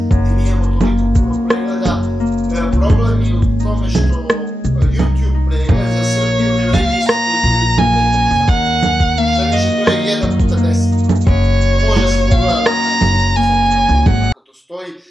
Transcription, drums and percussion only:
0.11 kick loud
0.11 cabasa soft
0.29 cabasa soft
0.46 cabasa medium
0.63 cabasa soft
0.81 low conga medium
0.81 cabasa soft
0.98 cabasa soft
1.15 kick medium
1.15 cabasa medium
1.33 cabasa soft
1.50 cross-stick medium
1.50 cabasa soft
1.68 cabasa soft
1.85 low conga medium
1.85 cabasa medium
2.03 cabasa soft
2.20 cabasa soft
2.26 cabasa soft
2.32 cabasa soft
2.38 cabasa soft
2.44 cabasa soft
2.50 cabasa soft
2.55 cabasa medium
2.73 cabasa soft
2.90 kick loud
2.90 low conga medium
2.90 cabasa soft
3.07 cabasa soft
3.25 cabasa medium
3.42 kick medium
3.42 cabasa soft
3.60 cabasa soft
3.77 cabasa soft
3.95 low conga medium
3.95 cabasa medium
3.98 low conga medium
4.01 low conga soft
4.04 low conga soft
4.07 low conga soft
4.10 low conga soft
4.10 cabasa soft
4.30 cross-stick medium
4.30 cabasa soft
4.47 cabasa soft
4.65 cabasa medium
4.82 kick medium
4.82 cabasa soft
4.99 low conga medium
4.99 cabasa soft
5.17 cabasa soft
5.52 cabasa soft
5.56 cabasa soft
5.60 cabasa soft
5.65 cabasa soft
5.69 kick loud
5.69 low conga medium
5.69 cabasa soft
5.86 cabasa soft
6.04 cabasa medium
6.22 cabasa soft
6.39 cabasa soft
6.57 cabasa soft
6.74 kick medium
6.74 low conga medium
6.74 cabasa medium
6.91 cabasa soft
7.09 cross-stick medium
7.09 cabasa soft
7.26 cabasa soft
7.43 cabasa medium
7.61 cabasa soft
7.78 low conga medium
7.78 cabasa soft
7.96 cabasa soft
8.13 cabasa medium
8.31 cabasa soft
8.48 kick loud
8.48 cabasa soft
8.65 cabasa soft
8.83 low conga medium
8.83 cabasa medium
9.00 kick medium
9.00 cabasa soft
9.17 cabasa soft
9.35 cabasa soft
9.52 cabasa medium
9.70 cabasa soft
9.87 cross-stick medium
9.87 low conga medium
9.87 cabasa soft
10.05 cabasa soft
10.22 cabasa soft
10.31 cabasa soft
10.40 kick medium
10.40 cabasa medium
10.49 cabasa medium
10.57 cabasa soft
10.92 cabasa soft
10.98 cabasa soft
11.04 cabasa soft
11.09 low conga medium
11.09 cabasa medium
11.15 cabasa medium
11.21 cabasa medium
11.27 kick loud
11.44 cabasa soft
11.61 cabasa medium
11.79 cabasa soft
11.96 low conga medium
11.96 cabasa soft
12.14 cabasa soft
12.31 kick loud
12.31 cabasa medium
12.49 cabasa soft
12.66 cross-stick medium
12.66 cabasa soft
12.84 cabasa soft
12.92 cabasa soft
13.01 low conga medium
13.01 cabasa medium
13.10 cabasa soft
13.19 cabasa soft
13.36 cabasa soft
13.54 cabasa soft
13.71 cabasa medium
13.89 cabasa soft
14.06 kick loud
14.06 low conga medium
14.06 cabasa soft
14.24 cabasa soft

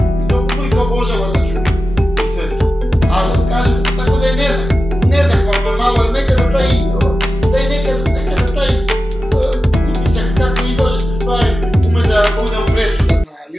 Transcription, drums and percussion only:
0.30 kick medium
0.51 clap loud
0.72 kick loud
1.35 kick loud
1.67 kick loud
1.67 clap medium
1.97 kick loud
2.18 clap loud
2.60 kick medium
2.93 kick loud
3.02 kick loud
3.34 kick medium
3.65 kick medium
3.86 clap loud
4.07 kick loud
4.70 kick loud
5.02 kick medium
5.33 kick loud
5.54 clap loud
5.96 kick loud
6.28 kick loud
6.38 kick loud
6.38 closed hi-hat medium
6.59 closed hi-hat medium
6.70 kick medium
6.70 closed hi-hat soft
6.80 closed hi-hat medium
7.01 kick medium
7.01 closed hi-hat medium
7.22 clap loud
7.22 closed hi-hat medium
7.29 closed hi-hat medium
7.36 closed hi-hat soft
7.43 kick loud
7.43 closed hi-hat medium
7.64 closed hi-hat medium
7.85 closed hi-hat medium
8.06 kick loud
8.06 closed hi-hat medium
8.38 kick medium
8.38 clap medium
8.47 closed hi-hat medium
8.69 kick medium
8.69 closed hi-hat medium
8.90 clap loud
8.90 closed hi-hat medium
9.11 closed hi-hat medium
9.32 kick loud
9.32 closed hi-hat soft
9.43 closed hi-hat medium
9.53 closed hi-hat medium
9.53 open hi-hat medium
9.64 kick loud
9.64 closed hi-hat medium
9.74 kick loud
9.74 closed hi-hat medium
9.95 closed hi-hat medium
10.06 kick loud
10.06 closed hi-hat soft
10.15 closed hi-hat medium
10.37 kick loud
10.37 closed hi-hat medium
10.58 clap loud
10.58 closed hi-hat medium
10.65 closed hi-hat medium
10.72 closed hi-hat soft
10.79 kick loud
10.79 closed hi-hat medium
11.00 closed hi-hat medium
11.20 closed hi-hat medium
11.42 kick loud
11.42 closed hi-hat medium
11.74 kick medium
11.83 closed hi-hat medium
12.04 kick loud
12.04 closed hi-hat soft
12.16 closed hi-hat medium
12.25 clap loud
12.25 closed hi-hat soft
12.32 closed hi-hat medium
12.39 closed hi-hat medium
12.47 closed hi-hat medium
12.67 kick loud
12.67 closed hi-hat medium
12.79 closed hi-hat soft
12.88 closed hi-hat medium
12.88 open hi-hat medium
12.99 kick loud
12.99 closed hi-hat soft
13.09 kick loud
13.09 closed hi-hat medium

